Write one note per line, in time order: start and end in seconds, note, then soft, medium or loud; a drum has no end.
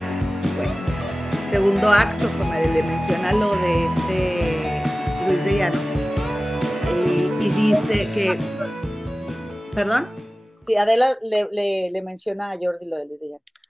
0.00 0.71 F#2 medium
0.00 0.44 F#3 medium
0.00 0.45 A#3 medium
0.00 0.84 A#3 medium
0.00 0.45 C#4 medium
0.00 0.85 C#4 medium
0.00 0.46 F#4 medium
0.00 0.85 F#4 medium
0.00 0.84 A#4 medium
0.07 0.17 F#3 medium
0.07 0.19 A#3 medium
0.07 0.19 C#4 medium
0.07 0.19 F#4 medium
0.19 0.41 F#3 medium
0.19 0.41 A#3 medium
0.19 0.41 C#4 medium
0.19 0.42 F#4 medium
0.19 kick medium
0.42 0.64 F#2 medium
0.42 0.64 C#3 medium
0.42 0.63 F#3 medium
0.42 0.63 A#3 medium
0.42 0.65 C#4 medium
0.42 0.64 F#4 loud
0.42 snare loud
0.42 tambourine loud
0.42 crash medium
0.47 0.63 F#4 medium
0.64 0.76 F#3 medium
0.64 0.76 A#3 medium
0.64 0.76 C#4 medium
0.64 0.74 F#4 medium
0.64 1.01 E5 medium
0.64 kick medium
0.64 snare soft
0.76 0.87 F#3 soft
0.76 0.88 A#3 medium
0.76 0.87 C#4 medium
0.76 0.87 F#4 medium
0.87 1.05 E1 medium
0.87 0.98 E2 medium
0.87 0.98 B2 medium
0.87 0.98 E3 medium
0.87 0.98 G#3 medium
0.87 4.38 B3 medium
0.87 0.98 B3 loud
0.87 4.38 E4 medium
0.87 4.38 G#4 medium
0.87 0.97 G#4 medium
0.87 4.38 B4 medium
0.87 kick loud
0.87 crash medium
0.98 1.31 E3 soft
0.98 1.31 G#3 soft
0.98 1.31 B3 medium
0.98 1.31 G#4 medium
0.98 1.08 D5 medium
1.08 1.28 E1 medium
1.08 1.30 E3 medium
1.08 1.31 G#3 medium
1.08 1.32 B3 medium
1.08 1.33 G#4 medium
1.08 1.54 E5 medium
1.31 1.54 E2 medium
1.31 1.54 B2 medium
1.31 1.51 E3 medium
1.31 1.52 G#3 medium
1.31 1.53 B3 loud
1.31 1.54 G#4 medium
1.31 snare loud
1.31 tambourine loud
1.31 crash medium
1.53 1.64 E3 medium
1.53 1.64 G#3 medium
1.53 1.64 B3 medium
1.53 1.63 G#4 medium
1.53 1.77 E5 medium
1.53 kick medium
1.64 1.87 E3 soft
1.64 1.86 G#3 soft
1.64 1.86 B3 soft
1.64 1.85 G#4 medium
1.76 2.47 E2 medium
1.76 1.86 F#5 medium
1.76 crash medium
1.86 1.95 E3 soft
1.86 1.96 G#3 soft
1.86 1.97 B3 medium
1.86 1.97 G#4 medium
1.86 2.09 G#5 medium
1.96 2.18 E3 medium
1.96 2.18 G#3 medium
1.96 2.19 B3 medium
1.96 2.19 G#4 medium
1.96 kick medium
2.10 2.20 E5 medium
2.19 2.41 E2 medium
2.19 2.42 B2 medium
2.19 2.40 E3 medium
2.19 2.41 G#3 medium
2.19 2.42 B3 medium
2.19 2.42 G#4 medium
2.19 2.43 E5 medium
2.19 snare loud
2.19 tambourine loud
2.19 crash medium
2.41 2.53 E3 medium
2.41 2.53 G#3 medium
2.41 2.53 B3 medium
2.41 2.52 G#4 medium
2.41 2.64 G#5 medium
2.41 kick medium
2.41 snare soft
2.53 2.64 E3 soft
2.53 2.64 G#3 soft
2.53 2.64 B3 soft
2.53 2.64 G#4 medium
2.64 2.82 E1 loud
2.64 2.75 E2 medium
2.64 2.75 B2 medium
2.64 2.76 E3 medium
2.64 2.76 G#3 medium
2.64 2.75 B3 medium
2.64 2.74 G#4 medium
2.64 2.85 G#5 loud
2.64 kick loud
2.64 crash medium
2.75 3.08 E3 soft
2.75 3.08 G#3 medium
2.75 3.09 B3 medium
2.75 3.08 G#4 medium
2.84 3.05 E1 medium
2.84 3.08 G#3 medium
2.84 3.09 B3 medium
2.84 3.09 G#4 medium
2.84 3.33 G#5 medium
2.88 3.07 E3 medium
3.08 3.30 E2 medium
3.08 3.31 B2 medium
3.08 3.30 E3 medium
3.08 3.30 G#3 medium
3.08 3.31 B3 medium
3.08 3.31 G#4 medium
3.08 snare loud
3.08 tambourine loud
3.08 crash medium
3.31 3.42 E3 medium
3.31 3.42 G#3 medium
3.31 3.42 B3 medium
3.31 3.41 G#4 medium
3.31 4.16 B5 loud
3.31 kick loud
3.42 3.65 E3 soft
3.42 3.64 G#3 medium
3.42 3.63 B3 soft
3.42 3.63 G#4 medium
3.52 4.24 E2 medium
3.52 crash medium
3.64 3.74 E3 medium
3.64 3.74 G#3 medium
3.64 3.75 B3 soft
3.64 3.75 G#4 medium
3.75 3.97 E3 medium
3.75 3.97 G#3 medium
3.75 3.97 B3 medium
3.75 3.98 G#4 medium
3.75 kick medium
3.96 4.20 E2 medium
3.96 4.20 B2 medium
3.96 4.18 E3 loud
3.96 4.18 G#3 medium
3.96 4.19 B3 loud
3.96 4.19 G#4 loud
3.96 snare loud
3.96 tambourine loud
3.96 crash medium
4.19 4.30 E3 medium
4.19 4.29 G#3 medium
4.19 4.29 B3 medium
4.19 4.28 G#4 medium
4.19 kick medium
4.29 4.41 E3 medium
4.29 4.41 G#3 soft
4.29 4.41 B3 medium
4.29 4.40 G#4 medium
4.40 4.58 D2 medium
4.40 4.52 D3 medium
4.40 7.91 A3 medium
4.40 4.52 A3 medium
4.40 7.90 D4 medium
4.40 4.52 D4 medium
4.40 7.91 F#4 medium
4.40 4.51 F#4 loud
4.40 7.91 A4 medium
4.40 4.64 E5 loud
4.40 kick loud
4.40 crash medium
4.52 4.84 D4 medium
4.52 4.85 F#4 medium
4.63 4.81 D2 medium
4.63 4.85 A3 medium
4.63 4.86 D4 medium
4.63 4.87 F#4 medium
4.63 5.32 F#5 loud
4.84 5.05 D3 medium
4.84 5.05 A3 medium
4.84 5.06 D4 medium
4.84 5.06 F#4 medium
4.84 snare loud
4.84 tambourine medium
4.84 crash medium
5.06 5.18 D3 medium
5.06 5.18 A3 medium
5.06 5.18 D4 medium
5.06 5.17 F#4 medium
5.06 kick medium
5.18 5.40 A3 soft
5.18 5.39 D4 soft
5.18 5.38 F#4 soft
5.28 6.01 D3 medium
5.28 5.91 D5 loud
5.28 crash medium
5.39 5.50 A3 soft
5.39 5.50 D4 medium
5.39 5.51 F#4 medium
5.50 5.70 D3 medium
5.50 5.71 A3 medium
5.50 5.72 D4 medium
5.50 5.71 F#4 medium
5.50 kick medium
5.72 5.93 D3 medium
5.72 5.93 A3 medium
5.72 5.94 D4 medium
5.72 5.94 F#4 medium
5.72 snare loud
5.72 tambourine loud
5.72 crash medium
5.94 6.06 D3 medium
5.94 6.06 A3 medium
5.94 6.05 D4 medium
5.94 6.04 F#4 medium
5.94 6.18 C#5 medium
5.94 kick loud
6.05 6.15 A3 soft
6.05 6.15 D4 soft
6.05 6.16 F#4 medium
6.16 6.35 D2 loud
6.16 6.28 D3 medium
6.16 6.27 A3 medium
6.16 6.26 D4 medium
6.16 6.25 F#4 medium
6.16 7.05 B4 medium
6.16 kick loud
6.16 crash medium
6.26 6.59 A3 soft
6.26 6.59 D4 medium
6.26 6.59 F#4 medium
6.39 6.57 D2 medium
6.39 6.61 A3 medium
6.39 6.62 D4 medium
6.39 6.62 F#4 medium
6.60 6.81 D3 medium
6.60 6.82 A3 medium
6.60 6.83 D4 medium
6.60 6.83 F#4 medium
6.60 snare loud
6.60 tambourine loud
6.60 crash medium
6.81 6.94 D3 medium
6.81 6.94 A3 medium
6.81 6.93 D4 medium
6.81 6.91 F#4 medium
6.81 6.84 D#5 medium
6.81 kick medium
6.86 7.06 E5 loud
6.93 7.17 A3 soft
6.93 7.15 D4 medium
6.93 7.14 F#4 medium
7.05 7.78 D3 medium
7.05 7.46 A4 medium
7.05 7.29 D5 medium
7.05 snare medium
7.15 7.26 A3 medium
7.15 7.26 D4 medium
7.15 7.27 F#4 medium
7.15 snare medium
7.26 7.48 D3 medium
7.26 7.49 A3 medium
7.26 7.49 D4 medium
7.26 7.49 F#4 medium
7.31 7.51 B4 medium
7.39 snare medium
7.49 7.70 D3 medium
7.49 7.70 A3 medium
7.49 7.71 D4 loud
7.49 7.72 F#4 loud
7.49 snare medium
7.49 tambourine loud
7.53 7.84 A4 medium
7.71 7.83 D3 medium
7.71 7.83 A3 medium
7.71 7.83 D4 medium
7.71 7.82 F#4 medium
7.71 snare loud
7.83 7.94 A3 soft
7.83 7.95 D4 medium
7.83 7.94 F#4 medium
7.83 snare loud
7.94 8.28 A2 medium
7.94 8.66 A2 medium
7.94 8.28 E3 medium
7.94 8.28 A3 medium
7.94 8.28 C#4 medium
7.94 8.27 E4 medium
7.94 kick loud
7.94 crash medium
8.17 8.60 E3 medium
8.28 8.39 A3 soft
8.28 8.39 C#4 soft
8.28 8.39 E4 soft
8.39 8.61 A2 medium
8.39 8.60 E3 medium
8.39 8.61 A3 medium
8.39 8.61 C#4 medium
8.39 8.62 E4 medium
8.39 snare loud
8.39 open hi-hat soft
8.43 8.64 C#5 medium
8.61 8.72 E3 medium
8.61 8.73 A3 medium
8.61 8.72 C#4 medium
8.61 8.71 E4 medium
8.61 8.84 B4 medium
8.72 8.95 A3 soft
8.72 8.94 C#4 soft
8.72 8.93 E4 soft
8.83 9.56 E2 medium
8.83 9.95 A3 medium
8.83 9.07 A4 medium
8.83 kick loud
8.83 open hi-hat soft
8.94 9.04 A3 soft
8.94 9.05 C#4 soft
8.94 9.05 E4 medium
9.05 9.16 E3 medium
9.05 9.16 A3 medium
9.05 9.16 C#4 medium
9.05 9.15 E4 medium
9.05 9.29 C#5 medium
9.05 kick medium
9.16 9.26 A3 soft
9.16 9.26 C#4 soft
9.16 9.26 E4 soft
9.26 9.49 A2 medium
9.26 9.47 E3 medium
9.26 9.48 A3 medium
9.26 9.49 C#4 medium
9.26 9.49 E4 medium
9.26 9.49 B4 medium
9.26 snare loud
9.26 open hi-hat soft
9.49 9.70 E3 soft
9.49 9.70 A3 medium
9.49 9.71 C#4 medium
9.49 9.71 E4 medium
9.49 11.25 A4 medium
9.71 10.05 A2 medium
9.71 10.45 A2 medium
9.71 10.05 E3 medium
9.71 10.05 A3 medium
9.71 10.04 C#4 medium
9.71 10.03 E4 medium
9.71 kick loud
9.71 open hi-hat soft
9.95 10.38 E3 medium
10.05 10.15 A3 soft
10.05 10.15 C#4 soft
10.05 10.16 E4 medium
10.16 10.39 A2 medium
10.16 10.37 E3 medium
10.16 10.37 A3 medium
10.16 10.38 C#4 medium
10.16 10.38 E4 medium
10.16 snare medium
10.16 open hi-hat soft
10.38 10.50 E3 medium
10.38 10.50 A3 soft
10.38 10.50 C#4 medium
10.38 10.49 E4 medium
10.50 10.72 A3 soft
10.50 10.72 C#4 soft
10.50 10.71 E4 medium
10.62 11.34 E2 medium
10.62 11.51 A3 medium
10.62 kick loud
10.62 open hi-hat soft
10.72 10.83 A3 soft
10.72 10.83 C#4 soft
10.72 10.83 E4 medium
10.83 10.95 E3 medium
10.83 10.95 A3 medium
10.83 10.93 C#4 medium
10.83 10.93 E4 medium
10.83 kick medium
10.94 11.05 A3 soft
10.94 11.05 C#4 soft
10.94 11.05 E4 soft
11.05 11.28 A2 medium
11.05 11.26 E3 medium
11.05 11.26 A3 medium
11.05 11.27 C#4 medium
11.05 11.28 E4 medium
11.05 snare soft
11.19 high tom soft
11.27 11.50 E3 soft
11.27 11.50 A3 medium
11.27 11.51 C#4 medium
11.27 11.51 E4 medium
11.27 mid tom medium
11.41 floor tom medium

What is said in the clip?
Bueno, segundo acto, como le menciona lo de este Luis de Llano, eh, y dice que, ¿Perdón? Sí, Adela le, le, menciona a Jordi lo de Luis de Llano.